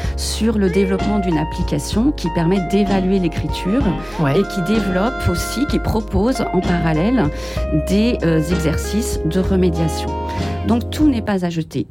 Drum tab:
HH |xxxxxxxxxxxx|xxxxxxxxxxxx|xxxxxxxxxxxx|
SD |---o-----o--|---o-o---o--|---o-----o--|
BD |o----oo----o|o----oo----o|o----oo----o|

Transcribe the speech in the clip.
sur le développement d'une application qui permet d'évaluer l'écriture et qui développe aussi, qui propose en parallèle des euh, exercices de remédiation. Donc tout n'est pas à jeter.